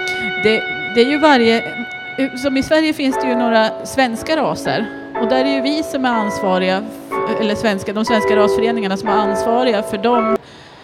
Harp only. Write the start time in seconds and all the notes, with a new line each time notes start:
Already playing: F#2 A3 C#4 F#4
3.10 A1 A2 A5
3.14 A4 E5
4.16 A3 C#4 E4
4.65 G#4 G#5
5.15 A1 A2 A4 E5 A5
6.12 A3 C#4 E4 B4 B5
7.11 A1 A2 A5 C#6
7.15 C#5
8.07 A3 E4 G4 B4 B5
9.05 A1 A2 A4 A5
9.10 E5
10.10 A3 E4 E6
10.15 G4 E5 C#6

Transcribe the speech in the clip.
Det, det är ju varje... Som i Sverige finns det ju några svenska raser och där är ju vi som är ansvariga, eller svenska, de svenska rasföreningarna som är ansvariga för de